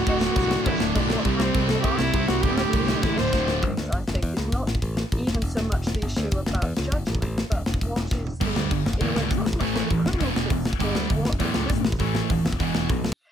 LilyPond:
<<
  \new Staff \with { instrumentName = "Viola" } { \time 4/4 \key d \mixolydian \tempo 4 = 201 fis'8 fis'4. e'8 d'4 r8 | r8 c'4 a'8 g'8 e'4 fis'8 | g'8 g'4. e'8 c''4 r8 | \key g \lydian r1 |
r1 | r1 | r1 | r1 |
r1 | r1 | r1 | }
  \new Staff \with { instrumentName = "Distorted electric guitar" } { \clef bass \time 4/4 \key d \mixolydian <d, a, d>2~ <d, a, d>8 <d, a, d>8 <d, a, d>4 | <c g c'>2~ <c g c'>8 <c g c'>8 <c g c'>4 | <d, a, d>2~ <d, a, d>8 <d, a, d>8 <d, a, d>4 | \key g \lydian r1 |
r1 | r1 | r1 | r1 |
r1 | r1 | r1 | }
  \new Staff \with { instrumentName = "Distorted electric guitar" } { \clef bass \time 4/4 \key d \mixolydian <d, a, d>4 <d, a, d>4 <d, a, d>4 <d, a, d>4 | <c g c'>4 <c g c'>4 <c g c'>4 <c g c'>4 | <d, a, d>4 <d, a, d>4 <d, a, d>4 <d, a, d>4 | \key g \lydian r1 |
r1 | r1 | r1 | <g, d g>4 <g, d>8 r8 <d, a, d>4 <d, a,>8 r8 |
<a, e a>4 <a, e>8 r8 <e, b, e>4 <e, b,>8 r8 | <g, d g>4 <g, d>8 r8 <d, a, d>4 <d, a,>8 r8 | <a, e a>4 <a, e>8 r8 <e, b, e>4 <e, b,>8 r8 | }
  \new Staff \with { instrumentName = "Distorted electric guitar" } { \clef bass \time 4/4 \key d \mixolydian <d, a, d>4 <d, a, d>4 <d, a, d>4 <d, a, d>4 | <c g c'>4 <c g c'>4 <c g c'>4 <c g c'>4 | <d, a, d>4 <d, a, d>4 <d, a, d>4 <d, a, d>4 | \key g \lydian r1 |
r1 | r1 | r1 | <g, d g>4 <g, d>8 r8 <d, a, d>4 <d, a,>8 r8 |
<a, e a>4 <a, e>8 r8 <e, b, e>4 <e, b,>8 r8 | <g, d g>4 <g, d>8 r8 <d, a, d>4 <d, a,>8 r8 | <a, e a>4 <a, e>8 r8 <e, b, e>4 <e, b,>8 r8 | }
  \new Staff \with { instrumentName = "Picked electric bass" } { \clef bass \time 4/4 \key d \mixolydian d,,4 c,4 a,,8 d,,8 b,,4 | c,8 c,8 c,4 c,8 c,8 c,8 c,8 | d,,4 c,4 a,,8 d,,8 d,,4 | \key g \lydian g,,8 d,8 g,,8 fis,,8 e,8 cis,8 g,,8 a,,8 |
a,,4 a,,8 e,,8 e,,8 e,,8 e,,4 | g,,8 d,8 f,,8 fis,,8 e,8 cis,8 fis,,8 a,,8 | a,,4 ees,,8 e,,8 e,,8 e,,8 e,,4 | g,,8 d,8 g,,8 fis,,8 e,8 cis,8 fis,,8 a,,8 |
a,,4 a,,8 e,,8 e,,8 e,,8 e,,4 | g,,8 d,8 e,,8 fis,,8 e,8 cis,8 g,,8 a,,8 | a,,4 ees,,8 e,,8 e,,8 e,,8 b,,4 | }
  \new DrumStaff \with { instrumentName = "Drums" } \drummode { \time 4/4 <cymc bd>8 sn8 <cymc bd>8 sn8 <cymc bd>8 sn8 <cymc bd>8 sn8 | <cymc bd>8 sn8 <cymc bd>8 sn8 <cymc bd>8 sn8 <cymc bd>8 sn8 | <cymc bd>8 sn8 <cymc bd>8 sn8 <bd sn>8 sn8 <bd sn>8 sn8 | <hho bd>8 sn8 <hho bd>8 sn16 bd16 <hho bd>8 sn8 <hho bd>8 sn16 bd16 |
<hho bd>8 sn8 <hho bd>8 sn16 bd16 <hho bd>8 sn8 <hho bd>8 sn16 bd16 | <hho bd>8 sn8 <hho bd>8 sn16 bd16 <hho bd>8 sn8 <hho bd>8 sn16 bd16 | <hho bd>8 sn8 <hho bd>8 sn16 bd16 <hho bd>8 sn8 <bd sn>8 tomfh8 | <cymc hho bd>8 sn8 <hho bd>8 sn16 bd16 <hho bd>8 sn8 <hho bd>8 sn16 bd16 |
<hho bd>8 sn8 <hho bd>8 sn16 bd16 <hho bd>8 sn8 <hho bd>8 sn16 bd16 | <hho bd>8 sn8 <hho bd>8 sn16 bd16 <hho bd>8 sn8 <hho bd>8 sn16 bd16 | <hho bd>8 sn8 <hho bd>8 sn16 bd16 <hho bd>8 sn8 <hho bd>8 sn8 | }
>>